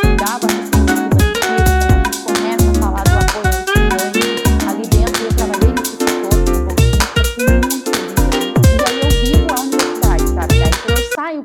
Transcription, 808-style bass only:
0, 0, Header, 1, 2, 480
1, 0, Start_track
1, 0, Tempo, 465116
1, 34, Time_signature, 4, 2, 24, 8
1, 11509, End_track
2, 0, Start_track
2, 0, Title_t, "808-style bass"
2, 0, Program_c, 0, 38
2, 34, Note_on_c, 0, 30, 102
2, 162, Note_off_c, 0, 30, 0
2, 755, Note_on_c, 0, 37, 85
2, 882, Note_off_c, 0, 37, 0
2, 1151, Note_on_c, 0, 42, 84
2, 1218, Note_off_c, 0, 42, 0
2, 1233, Note_on_c, 0, 34, 91
2, 1361, Note_off_c, 0, 34, 0
2, 1715, Note_on_c, 0, 37, 88
2, 1923, Note_off_c, 0, 37, 0
2, 1953, Note_on_c, 0, 30, 100
2, 2081, Note_off_c, 0, 30, 0
2, 2673, Note_on_c, 0, 37, 83
2, 2913, Note_on_c, 0, 34, 106
2, 2929, Note_off_c, 0, 37, 0
2, 3122, Note_off_c, 0, 34, 0
2, 3154, Note_on_c, 0, 42, 95
2, 3281, Note_off_c, 0, 42, 0
2, 3311, Note_on_c, 0, 30, 101
2, 3378, Note_off_c, 0, 30, 0
2, 3874, Note_on_c, 0, 30, 99
2, 4001, Note_off_c, 0, 30, 0
2, 4594, Note_on_c, 0, 37, 82
2, 4722, Note_off_c, 0, 37, 0
2, 5075, Note_on_c, 0, 30, 106
2, 5202, Note_off_c, 0, 30, 0
2, 5795, Note_on_c, 0, 34, 101
2, 5922, Note_off_c, 0, 34, 0
2, 6516, Note_on_c, 0, 29, 82
2, 6754, Note_on_c, 0, 38, 103
2, 6770, Note_off_c, 0, 29, 0
2, 6963, Note_off_c, 0, 38, 0
2, 6994, Note_on_c, 0, 46, 98
2, 7122, Note_off_c, 0, 46, 0
2, 7153, Note_on_c, 0, 34, 102
2, 7219, Note_off_c, 0, 34, 0
2, 7714, Note_on_c, 0, 34, 99
2, 7842, Note_off_c, 0, 34, 0
2, 8434, Note_on_c, 0, 29, 83
2, 8561, Note_off_c, 0, 29, 0
2, 8832, Note_on_c, 0, 46, 89
2, 8898, Note_off_c, 0, 46, 0
2, 8914, Note_on_c, 0, 38, 90
2, 9041, Note_off_c, 0, 38, 0
2, 9394, Note_on_c, 0, 29, 86
2, 9602, Note_off_c, 0, 29, 0
2, 9634, Note_on_c, 0, 34, 100
2, 9762, Note_off_c, 0, 34, 0
2, 10353, Note_on_c, 0, 29, 80
2, 10594, Note_on_c, 0, 38, 104
2, 10610, Note_off_c, 0, 29, 0
2, 10802, Note_off_c, 0, 38, 0
2, 10834, Note_on_c, 0, 46, 93
2, 10961, Note_off_c, 0, 46, 0
2, 10991, Note_on_c, 0, 34, 106
2, 11058, Note_off_c, 0, 34, 0
2, 11509, End_track
0, 0, End_of_file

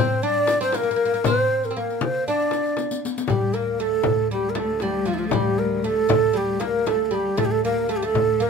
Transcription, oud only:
0, 0, Header, 1, 2, 480
1, 0, Start_track
1, 0, Tempo, 511073
1, 1169, Time_signature, 4, 2, 24, 8
1, 7980, End_track
2, 0, Start_track
2, 0, Title_t, "Oud"
2, 0, Program_c, 0, 24
2, 0, Note_on_c, 0, 60, 71
2, 213, Note_off_c, 0, 60, 0
2, 217, Note_on_c, 0, 62, 70
2, 566, Note_off_c, 0, 62, 0
2, 570, Note_on_c, 0, 60, 70
2, 681, Note_off_c, 0, 60, 0
2, 697, Note_on_c, 0, 58, 67
2, 759, Note_off_c, 0, 58, 0
2, 782, Note_on_c, 0, 58, 49
2, 837, Note_off_c, 0, 58, 0
2, 854, Note_on_c, 0, 58, 58
2, 892, Note_off_c, 0, 58, 0
2, 903, Note_on_c, 0, 58, 49
2, 967, Note_off_c, 0, 58, 0
2, 990, Note_on_c, 0, 58, 58
2, 1046, Note_off_c, 0, 58, 0
2, 1069, Note_on_c, 0, 58, 51
2, 1121, Note_off_c, 0, 58, 0
2, 1189, Note_on_c, 0, 60, 80
2, 1590, Note_off_c, 0, 60, 0
2, 1602, Note_on_c, 0, 60, 44
2, 1658, Note_on_c, 0, 58, 63
2, 1659, Note_off_c, 0, 60, 0
2, 2140, Note_on_c, 0, 62, 68
2, 2149, Note_off_c, 0, 58, 0
2, 2818, Note_off_c, 0, 62, 0
2, 3096, Note_on_c, 0, 55, 63
2, 3317, Note_off_c, 0, 55, 0
2, 3321, Note_on_c, 0, 58, 63
2, 3564, Note_off_c, 0, 58, 0
2, 3568, Note_on_c, 0, 57, 65
2, 4047, Note_off_c, 0, 57, 0
2, 4051, Note_on_c, 0, 55, 63
2, 4271, Note_off_c, 0, 55, 0
2, 4275, Note_on_c, 0, 57, 65
2, 4523, Note_off_c, 0, 57, 0
2, 4526, Note_on_c, 0, 55, 62
2, 4747, Note_on_c, 0, 53, 60
2, 4776, Note_off_c, 0, 55, 0
2, 5005, Note_on_c, 0, 55, 70
2, 5007, Note_off_c, 0, 53, 0
2, 5455, Note_off_c, 0, 55, 0
2, 5488, Note_on_c, 0, 57, 70
2, 5706, Note_off_c, 0, 57, 0
2, 5718, Note_on_c, 0, 57, 66
2, 5945, Note_off_c, 0, 57, 0
2, 5949, Note_on_c, 0, 55, 64
2, 6193, Note_off_c, 0, 55, 0
2, 6197, Note_on_c, 0, 58, 72
2, 6444, Note_off_c, 0, 58, 0
2, 6448, Note_on_c, 0, 57, 67
2, 6672, Note_off_c, 0, 57, 0
2, 6676, Note_on_c, 0, 55, 68
2, 6922, Note_off_c, 0, 55, 0
2, 6925, Note_on_c, 0, 57, 78
2, 7175, Note_off_c, 0, 57, 0
2, 7182, Note_on_c, 0, 58, 74
2, 7408, Note_off_c, 0, 58, 0
2, 7411, Note_on_c, 0, 57, 74
2, 7526, Note_off_c, 0, 57, 0
2, 7537, Note_on_c, 0, 57, 72
2, 7886, Note_off_c, 0, 57, 0
2, 7890, Note_on_c, 0, 58, 75
2, 7980, Note_off_c, 0, 58, 0
2, 7980, End_track
0, 0, End_of_file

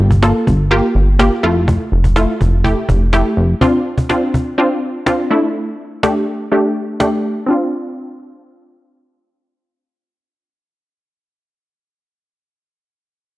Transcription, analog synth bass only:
0, 0, Header, 1, 2, 480
1, 0, Start_track
1, 0, Key_signature, -1, "minor"
1, 0, Tempo, 483871
1, 1665, Time_signature, 4, 2, 24, 8
1, 13271, End_track
2, 0, Start_track
2, 0, Title_t, "Analog synth bass"
2, 0, Program_c, 0, 38
2, 0, Note_on_c, 0, 31, 99
2, 330, Note_off_c, 0, 31, 0
2, 468, Note_on_c, 0, 31, 93
2, 811, Note_off_c, 0, 31, 0
2, 945, Note_on_c, 0, 31, 102
2, 1289, Note_off_c, 0, 31, 0
2, 1425, Note_on_c, 0, 29, 101
2, 1768, Note_off_c, 0, 29, 0
2, 1906, Note_on_c, 0, 29, 95
2, 2249, Note_off_c, 0, 29, 0
2, 2388, Note_on_c, 0, 29, 92
2, 2730, Note_off_c, 0, 29, 0
2, 2863, Note_on_c, 0, 29, 103
2, 3207, Note_off_c, 0, 29, 0
2, 3344, Note_on_c, 0, 29, 99
2, 3516, Note_off_c, 0, 29, 0
2, 13271, End_track
0, 0, End_of_file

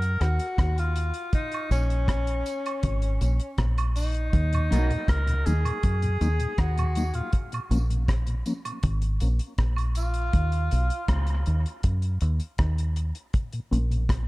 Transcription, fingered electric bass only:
0, 0, Header, 1, 2, 480
1, 0, Start_track
1, 0, Key_signature, -6, "minor"
1, 0, Tempo, 750657
1, 851, Time_signature, 4, 2, 24, 8
1, 9128, End_track
2, 0, Start_track
2, 0, Title_t, "Fingered electric bass"
2, 0, Program_c, 0, 33
2, 0, Note_on_c, 0, 42, 97
2, 115, Note_off_c, 0, 42, 0
2, 133, Note_on_c, 0, 39, 91
2, 244, Note_off_c, 0, 39, 0
2, 374, Note_on_c, 0, 39, 88
2, 708, Note_off_c, 0, 39, 0
2, 1092, Note_on_c, 0, 34, 97
2, 1546, Note_off_c, 0, 34, 0
2, 1814, Note_on_c, 0, 32, 98
2, 2035, Note_off_c, 0, 32, 0
2, 2054, Note_on_c, 0, 34, 94
2, 2164, Note_off_c, 0, 34, 0
2, 2293, Note_on_c, 0, 34, 84
2, 2746, Note_off_c, 0, 34, 0
2, 2772, Note_on_c, 0, 39, 110
2, 2993, Note_off_c, 0, 39, 0
2, 3017, Note_on_c, 0, 35, 86
2, 3126, Note_off_c, 0, 35, 0
2, 3250, Note_on_c, 0, 37, 83
2, 3472, Note_off_c, 0, 37, 0
2, 3496, Note_on_c, 0, 39, 92
2, 3605, Note_off_c, 0, 39, 0
2, 3734, Note_on_c, 0, 42, 99
2, 3954, Note_off_c, 0, 42, 0
2, 3972, Note_on_c, 0, 39, 87
2, 4083, Note_off_c, 0, 39, 0
2, 4211, Note_on_c, 0, 39, 97
2, 4546, Note_off_c, 0, 39, 0
2, 4928, Note_on_c, 0, 34, 100
2, 5383, Note_off_c, 0, 34, 0
2, 5651, Note_on_c, 0, 32, 100
2, 5872, Note_off_c, 0, 32, 0
2, 5893, Note_on_c, 0, 34, 93
2, 6003, Note_off_c, 0, 34, 0
2, 6129, Note_on_c, 0, 34, 90
2, 6583, Note_off_c, 0, 34, 0
2, 6610, Note_on_c, 0, 39, 110
2, 6831, Note_off_c, 0, 39, 0
2, 6857, Note_on_c, 0, 35, 88
2, 6965, Note_off_c, 0, 35, 0
2, 7089, Note_on_c, 0, 37, 82
2, 7310, Note_off_c, 0, 37, 0
2, 7335, Note_on_c, 0, 39, 91
2, 7444, Note_off_c, 0, 39, 0
2, 7571, Note_on_c, 0, 42, 93
2, 7791, Note_off_c, 0, 42, 0
2, 7812, Note_on_c, 0, 39, 89
2, 7922, Note_off_c, 0, 39, 0
2, 8050, Note_on_c, 0, 39, 92
2, 8385, Note_off_c, 0, 39, 0
2, 8775, Note_on_c, 0, 34, 100
2, 9128, Note_off_c, 0, 34, 0
2, 9128, End_track
0, 0, End_of_file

